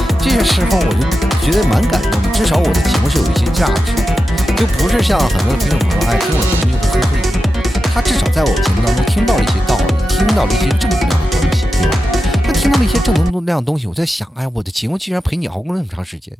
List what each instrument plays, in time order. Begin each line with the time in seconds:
Already playing: synth drone E4
0.09 acid bass F#3, oud A#3, kick, closed hi-hat, high bongo, cabasa
0.19 analog synth bass F#1, oud C#3, acid bass E3, closed hi-hat, cabasa
0.30 analog synth bass F#1, oud C#3, acid bass F#3, open hi-hat, cabasa
0.40 analog synth bass F#1, oud F#3, closed hi-hat, high bongo, cabasa
0.50 oud C#3, kick, clap, closed hi-hat, cabasa
0.60 analog synth bass F#1, oud F#3, acid bass A#3, closed hi-hat, high bongo, cabasa
0.71 analog synth bass F#1, oud C#3, acid bass F#3, open hi-hat, cabasa
0.80 analog synth bass F#1, oud C#3, acid bass E3, closed hi-hat, cabasa
0.91 oud C#3, acid bass G3, kick, closed hi-hat, high bongo, cabasa
1.01 analog synth bass A#1, acid bass E3, oud F#3, closed hi-hat
1.11 analog synth bass A#1, oud C#3, acid bass F#3, open hi-hat, high bongo, cabasa
1.22 analog synth bass A#1, acid bass G3, oud A#3, closed hi-hat, cabasa
1.31 oud C#3, kick, clap, closed hi-hat, cabasa
1.42 analog synth bass F#1, oud C#3, closed hi-hat, high bongo, cabasa
1.52 analog synth bass F#1, oud G3, open hi-hat, cabasa
1.62 analog synth bass F#1, oud C#3, closed hi-hat, high bongo, cabasa
1.73 acid bass F#3, oud B3, kick, closed hi-hat, cabasa
1.83 analog synth bass F#1, oud C#3, acid bass E3, closed hi-hat, cabasa
1.93 analog synth bass F#1, oud C#3, acid bass F#3, open hi-hat, high bongo, cabasa
2.03 analog synth bass F#1, oud G3, closed hi-hat, cabasa
2.13 oud C#3, kick, clap, closed hi-hat, high bongo, cabasa
2.24 analog synth bass G1, oud A#3, acid bass A#3, closed hi-hat, cabasa
2.34 analog synth bass G1, oud C#3, acid bass F#3, open hi-hat, cabasa
2.44 analog synth bass G1, oud C#3, acid bass E3, closed hi-hat, high bongo, cabasa
2.54 oud C#3, acid bass G3, kick, closed hi-hat, cabasa
2.64 analog synth bass B1, acid bass E3, oud G3, closed hi-hat, high bongo, cabasa
2.74 analog synth bass B1, oud C#3, acid bass F#3, open hi-hat, cabasa
2.84 analog synth bass B1, acid bass G3, oud B3, closed hi-hat, cabasa
2.95 oud C#3, kick, clap, closed hi-hat, high bongo, cabasa
3.05 analog synth bass B1, oud C#3, closed hi-hat, cabasa
3.15 analog synth bass B1, oud A#3, open hi-hat, high bongo, cabasa
3.25 analog synth bass B1, oud C#3, closed hi-hat, cabasa
3.36 acid bass F#3, oud B3, kick, closed hi-hat, cabasa
3.46 analog synth bass F#1, oud C#3, acid bass E3, closed hi-hat, high bongo, cabasa
3.56 analog synth bass F#1, oud C#3, acid bass F#3, open hi-hat, cabasa
3.66 analog synth bass F#1, oud G3, closed hi-hat, high bongo, cabasa
3.77 oud C#3, kick, clap, closed hi-hat, cabasa
3.87 analog synth bass F#1, acid bass A#3, oud A#3, closed hi-hat, cabasa
3.97 analog synth bass F#1, oud C#3, acid bass F#3, open hi-hat, high bongo, cabasa
4.07 analog synth bass F#1, oud C#3, acid bass E3, closed hi-hat, cabasa
4.17 oud C#3, acid bass G3, kick, closed hi-hat, high bongo, cabasa
4.28 analog synth bass A#1, acid bass E3, oud G3, closed hi-hat
4.38 analog synth bass A#1, oud C#3, acid bass F#3, open hi-hat, cabasa
4.48 analog synth bass A#1, acid bass G3, oud B3, closed hi-hat, high bongo, cabasa
4.58 oud C#3, kick, clap, closed hi-hat, cabasa
4.69 analog synth bass F#1, oud C#3, closed hi-hat, high bongo, cabasa
4.79 analog synth bass F#1, oud A#3, open hi-hat, cabasa
4.89 analog synth bass F#1, oud C#3, closed hi-hat, cabasa
4.99 acid bass F#3, oud C#4, kick, closed hi-hat, high bongo, cabasa
5.09 analog synth bass F#1, acid bass E3, oud F#3, closed hi-hat, cabasa
5.20 analog synth bass F#1, oud F#3, acid bass F#3, open hi-hat, high bongo, cabasa
5.30 analog synth bass F#1, oud A#3, closed hi-hat, cabasa
5.40 oud F#3, kick, clap, closed hi-hat, cabasa
5.50 analog synth bass G1, acid bass A#3, oud B3, closed hi-hat, high bongo, cabasa
5.60 analog synth bass G1, oud F#3, acid bass F#3, open hi-hat, cabasa
5.70 analog synth bass G1, acid bass E3, oud F#3, closed hi-hat, high bongo, cabasa
5.80 oud F#3, acid bass G3, kick, closed hi-hat, reverse cymbal, cabasa
5.91 analog synth bass F#1, acid bass E3, oud A#3, clap, closed hi-hat, cabasa
6.01 analog synth bass F#1, oud F#3, acid bass F#3, open hi-hat, high bongo, cabasa
6.10 analog synth bass F#1, oud F#3, acid bass G4, closed hi-hat, cabasa
6.21 oud F#3, clap, closed hi-hat, high bongo, cabasa
6.32 analog synth bass A#1, oud F#3, closed hi-hat, cabasa
6.42 analog synth bass A#1, oud F#3, open hi-hat, cabasa
6.52 analog synth bass A#1, acid bass E3, oud F#3, closed hi-hat, high bongo, cabasa
6.62 oud A#3, ambient pad C#4, kick, closed hi-hat, impact
6.73 analog synth bass F#1, oud C#3, ambient pad F#4 F#5, closed hi-hat
6.83 analog synth bass F#1, oud C#3, open hi-hat
6.93 analog synth bass F#1, oud F#3, closed hi-hat
7.03 acid bass F#3, kick, clap, closed hi-hat
7.13 analog synth bass F#1, oud F#3, closed hi-hat, high bongo
7.24 analog synth bass F#1, oud C#3, acid bass F#4, open hi-hat
7.34 analog synth bass F#1, oud C#3, acid bass F#3, closed hi-hat
7.44 oud C#3, acid bass G3, kick, closed hi-hat
7.54 analog synth bass A#1, oud F#3, acid bass A#3, closed hi-hat
7.65 analog synth bass A#1, oud C#3, acid bass F#4, open hi-hat, high bongo
7.75 analog synth bass A#1, acid bass G3, oud A#3, closed hi-hat
7.85 oud C#3, kick, clap, closed hi-hat
7.95 analog synth bass F#1, oud C#3
8.05 analog synth bass F#1, oud G3, acid bass F#4, open hi-hat
8.16 analog synth bass F#1, oud C#3, acid bass C#4, closed hi-hat
8.26 oud B3, kick, closed hi-hat, high bongo
8.36 analog synth bass F#1, oud C#3, closed hi-hat
8.46 analog synth bass F#1, oud C#3, open hi-hat
8.56 analog synth bass F#1, oud G3, closed hi-hat
8.67 oud C#3, acid bass F#3, kick, clap, closed hi-hat
8.77 analog synth bass G1, oud A#3, closed hi-hat, high bongo
8.87 analog synth bass G1, oud C#3, acid bass F#4, open hi-hat
8.97 analog synth bass G1, oud C#3, acid bass F#3, closed hi-hat
9.07 oud C#3, acid bass G3, kick, closed hi-hat
9.18 analog synth bass F#1, oud G3, acid bass A#3, closed hi-hat
9.28 analog synth bass F#1, oud C#3, acid bass F#4, open hi-hat
9.38 analog synth bass F#1, acid bass G3, oud B3, closed hi-hat, high bongo
9.48 oud C#3, kick, clap, closed hi-hat
9.58 analog synth bass F#1, oud C#3
9.69 analog synth bass F#1, oud A#3, acid bass F#4, open hi-hat
9.79 analog synth bass F#1, oud C#3, acid bass C#4, closed hi-hat
9.89 oud C#4, kick, closed hi-hat, high bongo
9.99 analog synth bass F#1, oud F#3, closed hi-hat
10.09 analog synth bass F#1, oud F#3, open hi-hat
10.20 analog synth bass F#1, oud A#3, closed hi-hat
10.30 oud F#3, acid bass F#3, kick, clap, closed hi-hat
10.40 analog synth bass F#1, oud B3, closed hi-hat
10.50 analog synth bass F#1, oud F#3, acid bass F#4, open hi-hat, high bongo
10.60 analog synth bass F#1, oud F#3, acid bass F#3, closed hi-hat
10.71 oud F#3, acid bass G3, kick, closed hi-hat
10.81 analog synth bass A#1, oud A#3, acid bass A#3, closed hi-hat
10.91 analog synth bass A#1, oud F#3, acid bass F#4, open hi-hat
11.01 analog synth bass A#1, acid bass G3, oud C#4, closed hi-hat, high bongo
11.11 oud F#3, kick, clap, closed hi-hat
11.22 analog synth bass F#1, oud F#3
11.32 analog synth bass F#1, oud B3, acid bass F#4, open hi-hat
11.42 analog synth bass F#1, oud F#3, acid bass C#4, closed hi-hat
11.52 oud B3, kick, closed hi-hat
11.62 analog synth bass F#1, oud C#3, closed hi-hat, high bongo
11.73 analog synth bass F#1, oud C#3, open hi-hat
11.83 analog synth bass F#1, oud G3, closed hi-hat
11.93 oud C#3, acid bass F#3, kick, clap, closed hi-hat
12.03 analog synth bass G1, oud A#3, closed hi-hat
12.14 analog synth bass G1, oud C#3, acid bass F#4, open hi-hat, high bongo
12.24 analog synth bass G1, oud C#3, acid bass F#3, closed hi-hat
12.34 oud C#3, acid bass G3, kick, closed hi-hat
12.44 analog synth bass F#1, acid bass A#3, oud C#4, closed hi-hat
12.54 analog synth bass F#1, oud C#3, acid bass E3, open hi-hat
12.65 analog synth bass F#1, acid bass G3, oud C#4, closed hi-hat
12.75 oud C#3, acid bass F#3, kick, clap, closed hi-hat, high bongo
12.85 analog synth bass F#1, oud C#3
12.95 analog synth bass F#1, acid bass E3, oud F#4, open hi-hat
13.05 analog synth bass F#1, oud C#3, closed hi-hat
13.16 oud A#3, kick, closed hi-hat
13.26 analog synth bass F#1, oud C#3, ambient pad B5, closed hi-hat